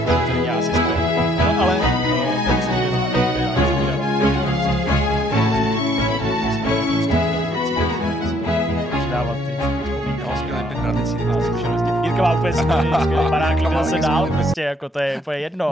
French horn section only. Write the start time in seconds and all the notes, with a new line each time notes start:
0.08 B2
0.52 G#3
0.85 F#3
0.96 E3
1.40 G#3
1.84 B3
2.28 G#3
2.68 F#3
3.56 C#3
3.98 G#3
4.33 F#3
4.44 F3
4.87 G#3
5.33 A3
5.78 C#4
6.10 B3
6.23 A3
6.67 C#4
7.13 E3
7.56 B3
7.89 A#3
8.00 G#3
8.24 F#3
8.47 E3
8.82 D#3
8.93 C#3